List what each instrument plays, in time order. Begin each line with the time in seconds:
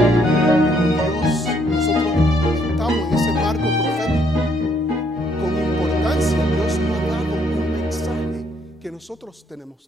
Already playing: double bass section A#1, cello section A#2, harp A#2 D4 F4, french horn section G#3 D4, violin section D5 F5, flute section F5, oboe G#5
0.00 violin section A#5
0.06 harp G#4 A#4
0.15 viola section F4
0.21 double bass section D#2, harp D#3, cello section D#3, french horn section F#3 D#4, viola section D#4, violin section A#4 F#5 D#6, flute section D#5, oboe F#5
0.39 harp A#4
0.47 bassoon F#3, clarinet D#5, violin section D#5 A#5
0.55 harp F#4
0.73 cello section F3, harp A#3, violin section A#4 F#5 D#6
0.90 harp F#4
0.98 cello section D#3, bassoon F#3, clarinet D#5, violin section D#5 A#5
1.06 harp A#4
1.22 double bass section D#2, cello section D#2, harp D#3, violin section G#5
1.45 viola section B3 D#4, harp D#4, violin section G#4 D#5 F#5
1.69 cello section D#2, harp B4, violin section F5
1.94 viola section B3 D#4, violin section G#4 D#5, harp G#5
2.05 violin section D#5
2.16 double bass section D#2, cello section D#2, harp D#3, violin section D5
2.41 viola section A#3 F4, harp F4, violin section G#4 A#4
2.65 cello section D#2, harp A#4
2.88 viola section A#3 F4, violin section G#4 A#4 B5, harp G#5
3.11 double bass section D#2, cello section D#2, harp D#3, violin section A#5
3.35 viola section C#4 D#4, harp D#4, violin section G4 A#4 G#5
3.59 cello section A#2, harp C#5, violin section G5
3.84 viola section C#4 D#4, violin section G4 A#4, harp G5
3.97 violin section E5
4.09 cello section D#2, double bass section D#2, harp D#3, violin section D#5
4.35 viola section B3 D#4, harp D#4, violin section G#4 B4
4.61 cello section D#2, harp B4
4.89 viola section B3 D#4, violin section G#4 B4, harp G#5
5.16 double bass section D#2, cello section D#2, harp D#3, viola section F#3 D#4, violin section F#4 A#4 D#5
5.24 harp D#4
5.31 harp F#4
5.38 harp A#4
5.45 harp F#5